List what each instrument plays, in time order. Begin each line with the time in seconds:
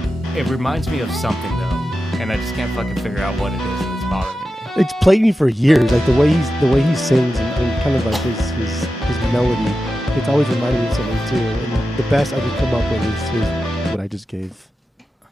0.03 overdriven electric guitar E2 B2, fingered electric bass E2, reed electric piano F#4 G4 E5, kick, open hi-hat
0.24 overdriven electric guitar E2 B2 E3, reed electric piano F#4 G4 E5
0.45 overdriven electric guitar E2 B2, reed electric piano F#4 G4 E5, snare, open hi-hat
0.66 overdriven electric guitar E2 B2, fingered electric bass E2, reed electric piano F#4 G4 E5
0.77 fingered electric bass E2, kick, snare
0.87 overdriven electric guitar E2 B2 E3, fingered electric bass E2, reed electric piano F#4 G4 E5, kick, open hi-hat
1.08 fingered electric bass E2, overdriven electric guitar E2 B2, reed electric piano F#4 G4 E5, lead electric guitar A4
1.29 overdriven electric guitar E2 B2 E3, reed electric piano F#4 G4 E5, snare, open hi-hat
1.50 fingered electric bass B1, overdriven electric guitar E2 B2, reed electric piano F#4 G4 E5, lead electric guitar B4, kick
1.70 overdriven electric guitar E2 B2, fingered electric bass E3, reed electric piano F#4 G4 F#5, kick, open hi-hat
1.91 overdriven electric guitar E2 B2 E3, fingered electric bass F#2, reed electric piano F#4 G4 E5, lead electric guitar A5
2.12 overdriven electric guitar E2 B2, reed electric piano F#4 G4 E5, lead electric guitar B5, snare, open hi-hat
2.34 fingered electric bass B1, overdriven electric guitar B2 F#3 B3, reed electric piano F#4 B4 D#5, kick
2.45 snare
2.54 fingered electric bass B1, overdriven electric guitar B2 F#3 B3, open hi-hat
2.74 overdriven electric guitar B2 F#3, reed electric piano F#4 B4 D#5
2.96 overdriven electric guitar B2 F#3, reed electric piano F#4 B4 D#5, snare, open hi-hat
3.16 fingered electric bass B1, overdriven electric guitar B2 F#3 B3, reed electric piano F#4 B4 D#5, kick
3.37 fingered electric bass B1, overdriven electric guitar B2 F#3, reed electric piano F#4 B4 D#5, lead electric guitar A4, kick, open hi-hat
3.58 overdriven electric guitar B2 F#3 B3, reed electric piano F#4 B4 D#5, lead electric guitar B4
3.79 overdriven electric guitar B2 F#3, reed electric piano F#4 B4 D#5, snare, open hi-hat
4.00 fingered electric bass B1, overdriven electric guitar B2 F#3, reed electric piano F#4 B4 D#5
4.11 fingered electric bass B1, kick, snare
4.21 kick, crash
4.46 lead electric guitar A4
4.67 lead electric guitar F#4
5.69 lead electric guitar D4
5.87 fingered electric bass E2, overdriven electric guitar E3 G3 B3 E4, reed electric piano B3 E4 G4 B4, lead electric guitar E4, kick, crash, cowbell
6.09 fingered electric bass E2, distorted electric guitar E3, overdriven electric guitar G3 B3 E4, reed electric piano B3 E4 G4 B4, kick
6.29 overdriven electric guitar E3 G3 B3 E4, reed electric piano B3 E4 G4 B4, lead electric guitar G4, snare, cowbell, crash
6.50 distorted electric guitar G3 B3 E4, reed electric piano B3 E4 G4 B4
6.71 fingered electric bass E3, reed electric piano B3 E4 G4 B4, lead electric guitar E4, kick, cowbell, crash
6.91 reed electric piano B3 E4 G4 B4, overdriven electric guitar B3 E4
6.96 overdriven electric guitar G3, lead electric guitar D4
7.11 overdriven electric guitar E3, reed electric piano B3 E4 G4 B4, cowbell, crash
7.15 overdriven electric guitar G3 B3 E4, lead electric guitar E4, snare
7.33 fingered electric bass E2, reed electric piano B3 E4 G4 B4, overdriven electric guitar B3 E4, kick, cowbell
7.37 overdriven electric guitar G3, lead electric guitar E4
7.55 fingered electric bass E2, overdriven electric guitar E3 G3 B3 E4, reed electric piano B3 E4 G4 B4, kick, cowbell, crash
7.77 fingered electric bass E2, distorted electric guitar E3, overdriven electric guitar G3 B3 E4, reed electric piano B3 E4 G4 B4, kick
7.97 overdriven electric guitar E3 G3 B3 E4, reed electric piano B3 E4 G4 B4, snare, cowbell, crash
8.16 distorted electric guitar G3 B3 E4, reed electric piano B3 E4 G4 B4, cowbell
8.37 fingered electric bass E2, reed electric piano B3 E4 G4 B4, kick, cowbell, crash
8.59 reed electric piano B3 E4 G4 B4, overdriven electric guitar B3 E4
8.63 overdriven electric guitar G3
8.81 overdriven electric guitar E3 G3 B3 E4, reed electric piano B3 E4 G4 B4, snare, cowbell, crash
9.02 fingered electric bass E2, overdriven electric guitar G3 B3 E4, reed electric piano B3 E4 G4 B4, lead electric guitar G4, kick, cowbell
9.22 fingered electric bass A1, overdriven electric guitar A2 E3 A3 C4, reed electric piano C4 E4 A4 C5, lead electric guitar A4, kick, cowbell, crash
9.26 overdriven electric guitar E4
9.43 fingered electric bass A1, distorted electric guitar A2 E3, reed electric piano C4 E4 A4 C5, overdriven electric guitar C4 E4, kick
9.48 overdriven electric guitar A3
9.64 overdriven electric guitar A2 E3 A3 C4 E4, reed electric piano C4 E4 A4 C5, lead electric guitar A4, snare, cowbell, crash
9.84 reed electric piano C4 E4 A4 B4, distorted electric guitar C4 E4, lead electric guitar G4, cowbell
9.89 distorted electric guitar A3
10.05 fingered electric bass A2, reed electric piano C4 E4 A4 C5, lead electric guitar E4, kick, cowbell, crash
10.22 lead electric guitar E4
10.26 reed electric piano C4 E4 A4 D5, overdriven electric guitar C4 E4
10.31 overdriven electric guitar A3
10.37 lead electric guitar D4
10.49 overdriven electric guitar E3 A3 C4 E4, reed electric piano C4 E4 A4 C5, lead electric guitar C4, snare, cowbell, crash
10.68 fingered electric bass A1, reed electric piano C4 E4 A4 C5, overdriven electric guitar E4, kick, cowbell
10.73 overdriven electric guitar A3 C4, lead electric guitar E4
10.89 fingered electric bass A1, overdriven electric guitar A2 E3, reed electric piano C4 E4 A4 C5, lead electric guitar D4, kick, cowbell, crash
10.94 overdriven electric guitar A3 C4 E4
11.09 fingered electric bass A1, reed electric piano C4 E4 A4 C5, overdriven electric guitar E4, lead electric guitar G4, kick
11.15 distorted electric guitar A2 E3, overdriven electric guitar A3 C4
11.31 overdriven electric guitar A2 E3 A3, reed electric piano C4 E4 A4 B4, snare, cowbell, crash
11.36 overdriven electric guitar C4 E4
11.53 distorted electric guitar A3 C4 E4, reed electric piano C4 E4 A4 C5, kick, cowbell
11.72 reed electric piano C4 E4 A4 C5, kick, cowbell
11.76 fingered electric bass A1, crash
11.95 overdriven electric guitar A3 C4 E4, reed electric piano C4 E4 A4 C5
12.16 overdriven electric guitar E3 A3 C4 E4, reed electric piano C4 E4 A4 C5, snare, cowbell, crash
12.36 fingered electric bass F#1, reed electric piano C4 E4 A4 C5, overdriven electric guitar C4 E4, lead electric guitar D4, cowbell
12.42 overdriven electric guitar A3
12.58 fingered electric bass E1, overdriven electric guitar E3 G3 B3, reed electric piano B3 E4 G4 B4, lead electric guitar E4, kick, cowbell, crash
12.62 overdriven electric guitar E4
12.79 fingered electric bass E1, distorted electric guitar E3, reed electric piano B3 E4 G4 B4, overdriven electric guitar B3 E4, kick
12.83 overdriven electric guitar G3
12.99 overdriven electric guitar E3 G3 B3, reed electric piano B3 E4 G4 A4, lead electric guitar G4, snare, cowbell, crash
13.03 overdriven electric guitar E4
13.21 distorted electric guitar G3 B3 E4, reed electric piano B3 E4 G4 B4, cowbell
13.41 fingered electric bass E2, reed electric piano B3 E4 G4 B4, lead electric guitar E4, kick, cowbell, crash
13.62 reed electric piano B3 E4 G4 B4, overdriven electric guitar B3 E4, lead electric guitar D4
13.67 overdriven electric guitar G3
13.84 overdriven electric guitar E3 G3 B3 E4, reed electric piano B3 E4 G4 B4, lead electric guitar E4, snare, cowbell, crash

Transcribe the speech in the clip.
It reminds me of something though, and I just can't fucking figure out what it is, and it's bothering me. It's played me for years. Like the way he's the way he sings and, and kind of like his his his melody. It's always reminded me of something too. And the best I could come up with is is what I just gave.